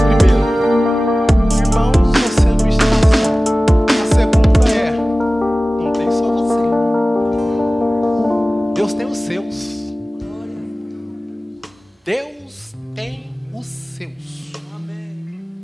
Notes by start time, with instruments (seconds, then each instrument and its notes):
Already playing: 808-style bass G1, tine electric piano A#3 D4, ambient pad A#3 G5 D6
0.00 soft synth lead A4, tine electric piano D5
0.20 808-style bass G1, tine electric piano G4, kick, closed hi-hat
0.42 soft synth lead A#4
0.64 tine electric piano D4
0.86 tine electric piano A#3
1.07 tine electric piano A#3
1.29 808-style bass D1, tine electric piano A3, kick, closed hi-hat
1.51 tine electric piano D4, closed hi-hat, open hi-hat
1.58 closed hi-hat
1.65 closed hi-hat
1.72 tine electric piano A4, closed hi-hat
1.94 808-style bass D1, tine electric piano F4, kick, closed hi-hat
2.15 snare, clap, closed hi-hat
2.27 closed hi-hat
2.37 808-style bass D1, tine electric piano D4, kick, closed hi-hat
2.59 tine electric piano A3, closed hi-hat
2.80 tine electric piano A3, snare, clap, closed hi-hat
2.92 snare
3.03 tine electric piano A3, kick, closed hi-hat
3.13 snare, clap
3.24 tine electric piano D4, closed hi-hat
3.46 tine electric piano A4, closed hi-hat
3.68 tine electric piano F4, kick, closed hi-hat
3.89 snare, clap, closed hi-hat
4.11 tine electric piano D4, kick, closed hi-hat
4.33 tine electric piano A3, kick, closed hi-hat
4.44 kick
4.55 tine electric piano A3, kick, closed hi-hat
4.62 snare, closed hi-hat
4.69 closed hi-hat
4.77 tine electric piano A#3
4.98 tine electric piano D4
5.20 tine electric piano A#4
5.41 tine electric piano G4
5.85 tine electric piano D4
6.07 tine electric piano A#3
6.29 tine electric piano A#3
6.50 tine electric piano A#3
6.72 tine electric piano D4
6.94 tine electric piano A#4
7.16 tine electric piano G4
7.59 tine electric piano D4
7.81 tine electric piano A#3
8.03 tine electric piano A#3
8.18 tine electric piano A3
8.24 tine electric piano D4
8.30 tine electric piano F4